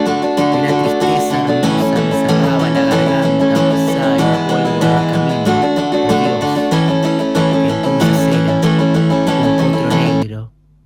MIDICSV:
0, 0, Header, 1, 2, 480
1, 0, Start_track
1, 0, Key_signature, 3, "major"
1, 0, Tempo, 317628
1, 564, Time_signature, 4, 2, 24, 8
1, 15463, End_track
2, 0, Start_track
2, 0, Title_t, "Steel-string acoustic guitar"
2, 0, Program_c, 0, 25
2, 84, Note_on_c, 0, 50, 61
2, 94, Note_on_c, 0, 57, 71
2, 97, Note_on_c, 0, 62, 76
2, 112, Note_on_c, 0, 66, 69
2, 316, Note_off_c, 0, 66, 0
2, 324, Note_off_c, 0, 50, 0
2, 329, Note_off_c, 0, 57, 0
2, 331, Note_off_c, 0, 62, 0
2, 334, Note_on_c, 0, 66, 63
2, 346, Note_on_c, 0, 62, 60
2, 363, Note_on_c, 0, 57, 45
2, 547, Note_off_c, 0, 57, 0
2, 558, Note_off_c, 0, 62, 0
2, 561, Note_on_c, 0, 50, 99
2, 565, Note_off_c, 0, 66, 0
2, 565, Note_on_c, 0, 57, 92
2, 576, Note_on_c, 0, 62, 94
2, 583, Note_on_c, 0, 66, 103
2, 766, Note_off_c, 0, 66, 0
2, 784, Note_off_c, 0, 62, 0
2, 784, Note_on_c, 0, 66, 63
2, 796, Note_off_c, 0, 57, 0
2, 802, Note_off_c, 0, 50, 0
2, 802, Note_on_c, 0, 62, 53
2, 815, Note_on_c, 0, 57, 47
2, 1026, Note_off_c, 0, 57, 0
2, 1031, Note_on_c, 0, 50, 71
2, 1032, Note_off_c, 0, 62, 0
2, 1033, Note_off_c, 0, 66, 0
2, 1044, Note_on_c, 0, 57, 72
2, 1051, Note_on_c, 0, 62, 69
2, 1065, Note_on_c, 0, 66, 76
2, 1244, Note_off_c, 0, 66, 0
2, 1263, Note_off_c, 0, 62, 0
2, 1263, Note_on_c, 0, 66, 59
2, 1275, Note_off_c, 0, 57, 0
2, 1277, Note_off_c, 0, 50, 0
2, 1281, Note_on_c, 0, 62, 54
2, 1293, Note_on_c, 0, 57, 51
2, 1510, Note_off_c, 0, 57, 0
2, 1512, Note_off_c, 0, 66, 0
2, 1515, Note_on_c, 0, 50, 81
2, 1516, Note_off_c, 0, 62, 0
2, 1528, Note_on_c, 0, 57, 87
2, 1534, Note_on_c, 0, 62, 81
2, 1541, Note_on_c, 0, 66, 107
2, 1727, Note_off_c, 0, 66, 0
2, 1745, Note_on_c, 0, 66, 54
2, 1751, Note_off_c, 0, 62, 0
2, 1758, Note_off_c, 0, 50, 0
2, 1765, Note_off_c, 0, 57, 0
2, 1770, Note_on_c, 0, 62, 49
2, 1784, Note_on_c, 0, 57, 50
2, 1960, Note_off_c, 0, 57, 0
2, 1966, Note_on_c, 0, 50, 70
2, 1974, Note_off_c, 0, 62, 0
2, 1978, Note_on_c, 0, 57, 67
2, 1986, Note_off_c, 0, 66, 0
2, 1992, Note_on_c, 0, 62, 67
2, 2005, Note_on_c, 0, 66, 72
2, 2204, Note_off_c, 0, 66, 0
2, 2222, Note_off_c, 0, 62, 0
2, 2223, Note_on_c, 0, 66, 59
2, 2224, Note_off_c, 0, 50, 0
2, 2230, Note_off_c, 0, 57, 0
2, 2240, Note_on_c, 0, 62, 56
2, 2257, Note_on_c, 0, 57, 52
2, 2453, Note_off_c, 0, 57, 0
2, 2460, Note_on_c, 0, 45, 101
2, 2468, Note_off_c, 0, 62, 0
2, 2468, Note_on_c, 0, 52, 85
2, 2471, Note_on_c, 0, 57, 87
2, 2472, Note_off_c, 0, 66, 0
2, 2474, Note_on_c, 0, 61, 101
2, 2480, Note_on_c, 0, 64, 106
2, 2704, Note_off_c, 0, 64, 0
2, 2710, Note_off_c, 0, 45, 0
2, 2715, Note_off_c, 0, 52, 0
2, 2716, Note_off_c, 0, 57, 0
2, 2718, Note_off_c, 0, 61, 0
2, 2722, Note_on_c, 0, 64, 62
2, 2735, Note_on_c, 0, 61, 62
2, 2748, Note_on_c, 0, 57, 52
2, 2940, Note_off_c, 0, 57, 0
2, 2952, Note_off_c, 0, 61, 0
2, 2955, Note_on_c, 0, 52, 68
2, 2959, Note_on_c, 0, 57, 74
2, 2962, Note_off_c, 0, 64, 0
2, 2970, Note_on_c, 0, 61, 82
2, 2981, Note_on_c, 0, 64, 70
2, 3174, Note_off_c, 0, 64, 0
2, 3190, Note_off_c, 0, 61, 0
2, 3192, Note_on_c, 0, 64, 65
2, 3198, Note_off_c, 0, 52, 0
2, 3200, Note_off_c, 0, 57, 0
2, 3208, Note_on_c, 0, 61, 54
2, 3221, Note_on_c, 0, 57, 51
2, 3436, Note_off_c, 0, 57, 0
2, 3436, Note_off_c, 0, 64, 0
2, 3444, Note_off_c, 0, 61, 0
2, 3450, Note_on_c, 0, 45, 90
2, 3455, Note_on_c, 0, 57, 103
2, 3457, Note_on_c, 0, 52, 94
2, 3463, Note_on_c, 0, 64, 92
2, 3468, Note_on_c, 0, 61, 101
2, 3663, Note_off_c, 0, 64, 0
2, 3681, Note_on_c, 0, 64, 65
2, 3685, Note_off_c, 0, 45, 0
2, 3688, Note_off_c, 0, 57, 0
2, 3689, Note_off_c, 0, 52, 0
2, 3689, Note_off_c, 0, 61, 0
2, 3708, Note_on_c, 0, 61, 56
2, 3714, Note_on_c, 0, 57, 50
2, 3904, Note_off_c, 0, 57, 0
2, 3916, Note_off_c, 0, 61, 0
2, 3916, Note_on_c, 0, 52, 60
2, 3921, Note_off_c, 0, 64, 0
2, 3922, Note_on_c, 0, 57, 76
2, 3934, Note_on_c, 0, 61, 77
2, 3952, Note_on_c, 0, 64, 77
2, 4130, Note_off_c, 0, 64, 0
2, 4145, Note_off_c, 0, 61, 0
2, 4149, Note_on_c, 0, 64, 64
2, 4158, Note_off_c, 0, 52, 0
2, 4161, Note_off_c, 0, 57, 0
2, 4164, Note_on_c, 0, 61, 58
2, 4184, Note_on_c, 0, 57, 45
2, 4387, Note_off_c, 0, 57, 0
2, 4392, Note_off_c, 0, 61, 0
2, 4394, Note_off_c, 0, 64, 0
2, 4395, Note_on_c, 0, 45, 90
2, 4397, Note_on_c, 0, 52, 88
2, 4405, Note_on_c, 0, 57, 99
2, 4410, Note_on_c, 0, 61, 103
2, 4423, Note_on_c, 0, 64, 106
2, 4611, Note_off_c, 0, 64, 0
2, 4629, Note_on_c, 0, 64, 66
2, 4633, Note_off_c, 0, 61, 0
2, 4638, Note_off_c, 0, 45, 0
2, 4638, Note_off_c, 0, 52, 0
2, 4643, Note_off_c, 0, 57, 0
2, 4651, Note_on_c, 0, 61, 59
2, 4664, Note_on_c, 0, 57, 49
2, 4868, Note_off_c, 0, 57, 0
2, 4870, Note_on_c, 0, 52, 71
2, 4875, Note_off_c, 0, 64, 0
2, 4876, Note_off_c, 0, 61, 0
2, 4886, Note_on_c, 0, 57, 74
2, 4894, Note_on_c, 0, 61, 73
2, 4911, Note_on_c, 0, 64, 79
2, 5112, Note_off_c, 0, 64, 0
2, 5115, Note_off_c, 0, 52, 0
2, 5123, Note_off_c, 0, 57, 0
2, 5127, Note_off_c, 0, 61, 0
2, 5131, Note_on_c, 0, 64, 58
2, 5146, Note_on_c, 0, 61, 63
2, 5154, Note_on_c, 0, 57, 52
2, 5359, Note_off_c, 0, 57, 0
2, 5360, Note_off_c, 0, 61, 0
2, 5362, Note_on_c, 0, 45, 87
2, 5365, Note_off_c, 0, 64, 0
2, 5369, Note_on_c, 0, 52, 93
2, 5378, Note_on_c, 0, 57, 103
2, 5378, Note_on_c, 0, 61, 99
2, 5386, Note_on_c, 0, 64, 100
2, 5582, Note_off_c, 0, 64, 0
2, 5599, Note_off_c, 0, 61, 0
2, 5600, Note_on_c, 0, 64, 65
2, 5601, Note_off_c, 0, 45, 0
2, 5604, Note_off_c, 0, 52, 0
2, 5608, Note_off_c, 0, 57, 0
2, 5617, Note_on_c, 0, 61, 60
2, 5633, Note_on_c, 0, 57, 49
2, 5838, Note_off_c, 0, 57, 0
2, 5839, Note_off_c, 0, 64, 0
2, 5848, Note_off_c, 0, 61, 0
2, 5848, Note_on_c, 0, 52, 72
2, 5856, Note_on_c, 0, 57, 69
2, 5864, Note_on_c, 0, 61, 71
2, 5870, Note_on_c, 0, 64, 68
2, 6061, Note_off_c, 0, 64, 0
2, 6073, Note_off_c, 0, 61, 0
2, 6079, Note_on_c, 0, 64, 62
2, 6083, Note_off_c, 0, 52, 0
2, 6087, Note_off_c, 0, 57, 0
2, 6091, Note_on_c, 0, 61, 57
2, 6110, Note_on_c, 0, 57, 53
2, 6319, Note_off_c, 0, 64, 0
2, 6320, Note_on_c, 0, 40, 78
2, 6324, Note_on_c, 0, 47, 89
2, 6325, Note_off_c, 0, 61, 0
2, 6327, Note_off_c, 0, 57, 0
2, 6332, Note_on_c, 0, 59, 95
2, 6333, Note_on_c, 0, 52, 91
2, 6333, Note_on_c, 0, 56, 85
2, 6337, Note_on_c, 0, 64, 103
2, 6528, Note_off_c, 0, 64, 0
2, 6542, Note_off_c, 0, 59, 0
2, 6546, Note_off_c, 0, 56, 0
2, 6546, Note_on_c, 0, 64, 67
2, 6559, Note_off_c, 0, 40, 0
2, 6559, Note_off_c, 0, 52, 0
2, 6560, Note_on_c, 0, 59, 57
2, 6561, Note_off_c, 0, 47, 0
2, 6565, Note_on_c, 0, 56, 54
2, 6578, Note_on_c, 0, 52, 43
2, 6765, Note_off_c, 0, 52, 0
2, 6770, Note_off_c, 0, 56, 0
2, 6782, Note_off_c, 0, 59, 0
2, 6783, Note_on_c, 0, 52, 79
2, 6788, Note_on_c, 0, 56, 65
2, 6792, Note_off_c, 0, 64, 0
2, 6800, Note_on_c, 0, 59, 81
2, 6810, Note_on_c, 0, 64, 72
2, 7005, Note_off_c, 0, 64, 0
2, 7016, Note_off_c, 0, 59, 0
2, 7023, Note_on_c, 0, 64, 60
2, 7024, Note_off_c, 0, 56, 0
2, 7030, Note_off_c, 0, 52, 0
2, 7034, Note_on_c, 0, 59, 54
2, 7042, Note_on_c, 0, 56, 51
2, 7053, Note_on_c, 0, 52, 54
2, 7260, Note_off_c, 0, 52, 0
2, 7264, Note_off_c, 0, 56, 0
2, 7269, Note_off_c, 0, 59, 0
2, 7269, Note_on_c, 0, 40, 89
2, 7270, Note_off_c, 0, 64, 0
2, 7272, Note_on_c, 0, 47, 94
2, 7278, Note_on_c, 0, 52, 102
2, 7282, Note_on_c, 0, 56, 83
2, 7287, Note_on_c, 0, 59, 90
2, 7287, Note_on_c, 0, 64, 100
2, 7485, Note_off_c, 0, 64, 0
2, 7497, Note_off_c, 0, 59, 0
2, 7503, Note_on_c, 0, 64, 56
2, 7504, Note_off_c, 0, 56, 0
2, 7513, Note_off_c, 0, 40, 0
2, 7514, Note_off_c, 0, 47, 0
2, 7516, Note_on_c, 0, 59, 53
2, 7517, Note_off_c, 0, 52, 0
2, 7522, Note_on_c, 0, 56, 57
2, 7537, Note_on_c, 0, 52, 50
2, 7736, Note_off_c, 0, 52, 0
2, 7743, Note_off_c, 0, 56, 0
2, 7750, Note_off_c, 0, 64, 0
2, 7754, Note_on_c, 0, 52, 60
2, 7756, Note_off_c, 0, 59, 0
2, 7762, Note_on_c, 0, 56, 74
2, 7778, Note_on_c, 0, 59, 67
2, 7785, Note_on_c, 0, 64, 65
2, 7978, Note_off_c, 0, 64, 0
2, 7988, Note_off_c, 0, 59, 0
2, 7995, Note_off_c, 0, 52, 0
2, 7997, Note_on_c, 0, 64, 64
2, 7999, Note_off_c, 0, 56, 0
2, 8006, Note_on_c, 0, 59, 64
2, 8017, Note_on_c, 0, 56, 54
2, 8029, Note_on_c, 0, 52, 50
2, 8235, Note_off_c, 0, 52, 0
2, 8236, Note_off_c, 0, 64, 0
2, 8241, Note_off_c, 0, 59, 0
2, 8241, Note_on_c, 0, 50, 88
2, 8246, Note_off_c, 0, 56, 0
2, 8255, Note_on_c, 0, 57, 100
2, 8263, Note_on_c, 0, 62, 88
2, 8270, Note_on_c, 0, 66, 103
2, 8471, Note_off_c, 0, 66, 0
2, 8478, Note_off_c, 0, 50, 0
2, 8483, Note_off_c, 0, 62, 0
2, 8485, Note_off_c, 0, 57, 0
2, 8489, Note_on_c, 0, 66, 54
2, 8501, Note_on_c, 0, 62, 57
2, 8515, Note_on_c, 0, 57, 52
2, 8703, Note_off_c, 0, 57, 0
2, 8706, Note_on_c, 0, 50, 76
2, 8712, Note_off_c, 0, 62, 0
2, 8721, Note_on_c, 0, 57, 70
2, 8722, Note_off_c, 0, 66, 0
2, 8730, Note_on_c, 0, 62, 72
2, 8741, Note_on_c, 0, 66, 85
2, 8926, Note_off_c, 0, 66, 0
2, 8944, Note_on_c, 0, 66, 65
2, 8949, Note_off_c, 0, 62, 0
2, 8950, Note_off_c, 0, 50, 0
2, 8958, Note_off_c, 0, 57, 0
2, 8967, Note_on_c, 0, 62, 59
2, 8982, Note_on_c, 0, 57, 47
2, 9189, Note_off_c, 0, 66, 0
2, 9195, Note_off_c, 0, 57, 0
2, 9200, Note_off_c, 0, 62, 0
2, 9203, Note_on_c, 0, 50, 95
2, 9213, Note_on_c, 0, 57, 102
2, 9222, Note_on_c, 0, 62, 99
2, 9230, Note_on_c, 0, 66, 109
2, 9406, Note_off_c, 0, 66, 0
2, 9422, Note_off_c, 0, 62, 0
2, 9424, Note_on_c, 0, 66, 63
2, 9435, Note_off_c, 0, 57, 0
2, 9438, Note_off_c, 0, 50, 0
2, 9440, Note_on_c, 0, 62, 59
2, 9453, Note_on_c, 0, 57, 51
2, 9669, Note_off_c, 0, 57, 0
2, 9669, Note_off_c, 0, 66, 0
2, 9677, Note_off_c, 0, 62, 0
2, 9682, Note_on_c, 0, 50, 58
2, 9687, Note_on_c, 0, 57, 72
2, 9699, Note_on_c, 0, 62, 70
2, 9702, Note_on_c, 0, 66, 70
2, 9879, Note_off_c, 0, 66, 0
2, 9897, Note_off_c, 0, 62, 0
2, 9897, Note_on_c, 0, 66, 63
2, 9911, Note_off_c, 0, 57, 0
2, 9915, Note_on_c, 0, 62, 56
2, 9917, Note_off_c, 0, 50, 0
2, 9929, Note_on_c, 0, 57, 49
2, 10141, Note_off_c, 0, 57, 0
2, 10142, Note_on_c, 0, 45, 95
2, 10145, Note_off_c, 0, 66, 0
2, 10150, Note_on_c, 0, 52, 106
2, 10151, Note_off_c, 0, 62, 0
2, 10157, Note_on_c, 0, 61, 97
2, 10159, Note_on_c, 0, 57, 91
2, 10169, Note_on_c, 0, 64, 105
2, 10376, Note_off_c, 0, 64, 0
2, 10387, Note_off_c, 0, 45, 0
2, 10391, Note_off_c, 0, 52, 0
2, 10394, Note_on_c, 0, 64, 60
2, 10395, Note_off_c, 0, 57, 0
2, 10395, Note_off_c, 0, 61, 0
2, 10410, Note_on_c, 0, 61, 61
2, 10427, Note_on_c, 0, 57, 61
2, 10616, Note_off_c, 0, 57, 0
2, 10618, Note_on_c, 0, 52, 71
2, 10629, Note_off_c, 0, 61, 0
2, 10633, Note_off_c, 0, 64, 0
2, 10634, Note_on_c, 0, 57, 77
2, 10648, Note_on_c, 0, 61, 76
2, 10654, Note_on_c, 0, 64, 84
2, 10847, Note_off_c, 0, 64, 0
2, 10861, Note_off_c, 0, 61, 0
2, 10865, Note_off_c, 0, 52, 0
2, 10865, Note_on_c, 0, 64, 63
2, 10872, Note_off_c, 0, 57, 0
2, 10879, Note_on_c, 0, 61, 57
2, 10890, Note_on_c, 0, 57, 58
2, 11096, Note_off_c, 0, 57, 0
2, 11103, Note_on_c, 0, 45, 89
2, 11105, Note_off_c, 0, 61, 0
2, 11108, Note_off_c, 0, 64, 0
2, 11108, Note_on_c, 0, 52, 94
2, 11114, Note_on_c, 0, 57, 102
2, 11123, Note_on_c, 0, 61, 98
2, 11133, Note_on_c, 0, 64, 92
2, 11334, Note_off_c, 0, 64, 0
2, 11347, Note_off_c, 0, 45, 0
2, 11350, Note_off_c, 0, 52, 0
2, 11352, Note_off_c, 0, 57, 0
2, 11352, Note_on_c, 0, 64, 57
2, 11357, Note_off_c, 0, 61, 0
2, 11380, Note_on_c, 0, 61, 64
2, 11389, Note_on_c, 0, 57, 47
2, 11592, Note_off_c, 0, 64, 0
2, 11606, Note_off_c, 0, 61, 0
2, 11608, Note_on_c, 0, 52, 61
2, 11610, Note_off_c, 0, 57, 0
2, 11625, Note_on_c, 0, 57, 64
2, 11627, Note_on_c, 0, 61, 76
2, 11639, Note_on_c, 0, 64, 75
2, 11821, Note_off_c, 0, 64, 0
2, 11839, Note_off_c, 0, 52, 0
2, 11840, Note_on_c, 0, 64, 62
2, 11842, Note_off_c, 0, 61, 0
2, 11848, Note_off_c, 0, 57, 0
2, 11860, Note_on_c, 0, 61, 59
2, 11881, Note_on_c, 0, 57, 51
2, 12075, Note_off_c, 0, 64, 0
2, 12086, Note_off_c, 0, 61, 0
2, 12088, Note_on_c, 0, 45, 96
2, 12089, Note_off_c, 0, 57, 0
2, 12101, Note_on_c, 0, 52, 92
2, 12107, Note_on_c, 0, 57, 103
2, 12107, Note_on_c, 0, 61, 102
2, 12110, Note_on_c, 0, 64, 105
2, 12315, Note_off_c, 0, 64, 0
2, 12320, Note_off_c, 0, 45, 0
2, 12326, Note_off_c, 0, 52, 0
2, 12329, Note_off_c, 0, 57, 0
2, 12329, Note_off_c, 0, 61, 0
2, 12333, Note_on_c, 0, 64, 72
2, 12352, Note_on_c, 0, 61, 59
2, 12364, Note_on_c, 0, 57, 49
2, 12561, Note_off_c, 0, 57, 0
2, 12563, Note_off_c, 0, 64, 0
2, 12564, Note_on_c, 0, 52, 82
2, 12572, Note_off_c, 0, 61, 0
2, 12579, Note_on_c, 0, 57, 82
2, 12589, Note_on_c, 0, 61, 75
2, 12599, Note_on_c, 0, 64, 72
2, 12790, Note_off_c, 0, 64, 0
2, 12798, Note_off_c, 0, 52, 0
2, 12803, Note_off_c, 0, 61, 0
2, 12806, Note_off_c, 0, 57, 0
2, 12808, Note_on_c, 0, 64, 58
2, 12821, Note_on_c, 0, 61, 58
2, 12833, Note_on_c, 0, 57, 53
2, 13023, Note_off_c, 0, 61, 0
2, 13030, Note_on_c, 0, 45, 91
2, 13031, Note_off_c, 0, 57, 0
2, 13035, Note_off_c, 0, 64, 0
2, 13037, Note_on_c, 0, 52, 103
2, 13041, Note_on_c, 0, 61, 95
2, 13049, Note_on_c, 0, 57, 90
2, 13054, Note_on_c, 0, 64, 100
2, 13262, Note_off_c, 0, 64, 0
2, 13272, Note_off_c, 0, 45, 0
2, 13275, Note_off_c, 0, 52, 0
2, 13277, Note_off_c, 0, 61, 0
2, 13280, Note_on_c, 0, 64, 65
2, 13281, Note_off_c, 0, 57, 0
2, 13298, Note_on_c, 0, 61, 54
2, 13311, Note_on_c, 0, 57, 45
2, 13503, Note_off_c, 0, 57, 0
2, 13510, Note_off_c, 0, 61, 0
2, 13512, Note_on_c, 0, 52, 70
2, 13517, Note_off_c, 0, 64, 0
2, 13521, Note_on_c, 0, 57, 73
2, 13528, Note_on_c, 0, 61, 70
2, 13536, Note_on_c, 0, 64, 73
2, 13734, Note_off_c, 0, 64, 0
2, 13748, Note_off_c, 0, 61, 0
2, 13752, Note_on_c, 0, 64, 70
2, 13754, Note_off_c, 0, 52, 0
2, 13758, Note_off_c, 0, 57, 0
2, 13766, Note_on_c, 0, 61, 56
2, 13784, Note_on_c, 0, 57, 53
2, 13994, Note_off_c, 0, 64, 0
2, 13995, Note_off_c, 0, 57, 0
2, 14001, Note_off_c, 0, 61, 0
2, 14004, Note_on_c, 0, 45, 95
2, 14010, Note_on_c, 0, 52, 83
2, 14013, Note_on_c, 0, 57, 93
2, 14027, Note_on_c, 0, 61, 94
2, 14028, Note_on_c, 0, 64, 97
2, 14233, Note_off_c, 0, 64, 0
2, 14241, Note_off_c, 0, 45, 0
2, 14243, Note_off_c, 0, 52, 0
2, 14245, Note_off_c, 0, 57, 0
2, 14249, Note_off_c, 0, 61, 0
2, 14251, Note_on_c, 0, 64, 59
2, 14267, Note_on_c, 0, 61, 58
2, 14279, Note_on_c, 0, 57, 47
2, 14473, Note_off_c, 0, 57, 0
2, 14476, Note_on_c, 0, 52, 63
2, 14480, Note_off_c, 0, 61, 0
2, 14484, Note_off_c, 0, 64, 0
2, 14491, Note_on_c, 0, 57, 72
2, 14499, Note_on_c, 0, 61, 71
2, 14511, Note_on_c, 0, 64, 75
2, 14687, Note_off_c, 0, 64, 0
2, 14702, Note_off_c, 0, 61, 0
2, 14705, Note_on_c, 0, 64, 65
2, 14717, Note_off_c, 0, 52, 0
2, 14718, Note_off_c, 0, 57, 0
2, 14721, Note_on_c, 0, 61, 52
2, 14736, Note_on_c, 0, 57, 49
2, 14953, Note_off_c, 0, 64, 0
2, 14956, Note_off_c, 0, 61, 0
2, 14957, Note_off_c, 0, 57, 0
2, 14965, Note_on_c, 0, 45, 84
2, 14966, Note_on_c, 0, 52, 91
2, 14974, Note_on_c, 0, 61, 89
2, 14975, Note_on_c, 0, 57, 91
2, 14984, Note_on_c, 0, 64, 95
2, 15173, Note_off_c, 0, 64, 0
2, 15189, Note_off_c, 0, 61, 0
2, 15192, Note_on_c, 0, 64, 60
2, 15203, Note_off_c, 0, 45, 0
2, 15204, Note_off_c, 0, 52, 0
2, 15207, Note_on_c, 0, 61, 58
2, 15208, Note_off_c, 0, 57, 0
2, 15228, Note_on_c, 0, 57, 48
2, 15429, Note_off_c, 0, 57, 0
2, 15437, Note_off_c, 0, 64, 0
2, 15439, Note_off_c, 0, 61, 0
2, 15463, End_track
0, 0, End_of_file